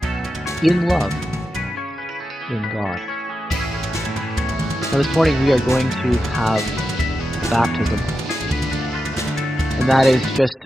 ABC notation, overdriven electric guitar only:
X:1
M:4/4
L:1/8
Q:1/4=138
K:A
V:1 name="Overdriven electric guitar"
z8 | z8 | [A,,E,A,CE] [A,CE] [E,A,CE] [A,CE] [A,,E,A,CE]2 [E,A,CE] [A,CE] | [F,A,CF] [A,CF] [F,A,CF] [A,CF] [F,A,CF]2 [F,A,CF] [A,CF] |
[E,B,DG] [B,DG] [E,B,DG] [B,DG] [E,B,DG]2 [E,B,DG] [D,A,D=F] | [D,A,D=F] [A,DF] [D,A,DF] [A,DF] [D,A,DF]2 [D,A,DF] [A,DF] |]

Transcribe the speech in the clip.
In love, in God. Now, this morning we are going to have a baptism, and that is just